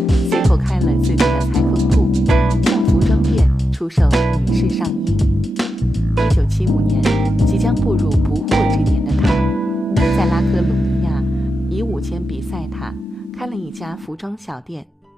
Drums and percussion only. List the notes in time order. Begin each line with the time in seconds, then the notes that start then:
0.09 kick, snare, open hi-hat
0.31 snare, closed hi-hat, maracas
0.44 kick, closed hi-hat, maracas
0.66 closed hi-hat, maracas
0.81 closed hi-hat
1.04 closed hi-hat, maracas
1.18 finger snap, snare, closed hi-hat, maracas
1.40 closed hi-hat, maracas
1.54 closed hi-hat, maracas
1.76 closed hi-hat, maracas
1.91 kick, closed hi-hat, maracas
2.14 closed hi-hat, maracas
2.26 kick, closed hi-hat, maracas
2.50 closed hi-hat, maracas
2.63 finger snap, snare, closed hi-hat, maracas
2.85 kick, closed hi-hat, maracas
3.01 kick, snare, closed hi-hat
3.24 snare, closed hi-hat, maracas
3.38 kick, closed hi-hat
3.59 closed hi-hat
3.74 closed hi-hat
3.96 kick, closed hi-hat
4.11 finger snap, snare, closed hi-hat
4.33 closed hi-hat
4.47 closed hi-hat
4.70 closed hi-hat
4.85 closed hi-hat
5.07 closed hi-hat
5.19 kick, closed hi-hat
5.44 closed hi-hat
5.56 finger snap, snare, closed hi-hat
5.78 closed hi-hat
5.94 closed hi-hat
6.17 snare, closed hi-hat
6.30 kick, closed hi-hat
6.52 closed hi-hat
6.67 closed hi-hat
6.90 closed hi-hat
7.03 finger snap, snare, closed hi-hat
7.25 closed hi-hat
7.39 kick, closed hi-hat
7.61 closed hi-hat
7.77 closed hi-hat
7.99 closed hi-hat
8.11 kick, closed hi-hat
8.36 closed hi-hat
8.48 finger snap, snare, closed hi-hat
8.70 closed hi-hat
8.86 kick, closed hi-hat
9.09 snare, closed hi-hat
9.23 kick, snare
9.96 kick, crash